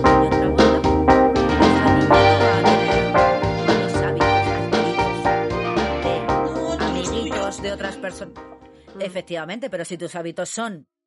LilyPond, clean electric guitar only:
\new Staff \with { instrumentName = "Clean electric guitar" } { \time 4/4 \key g \minor \tempo 4 = 116 r2 r8 <bes g'>16 <d' bes'>16 <ees' c''>16 <d' bes'>8. | r1 | r2 r8 c''16 <f' d''>16 <d' bes'>16 <c' a'>16 <bes g'>16 <a f'>16~ | <a f'>16 r2. r8. |
r2 r16 <bes g'>16 <d' bes'>16 <ees' c''>8 <d' bes'>8. | }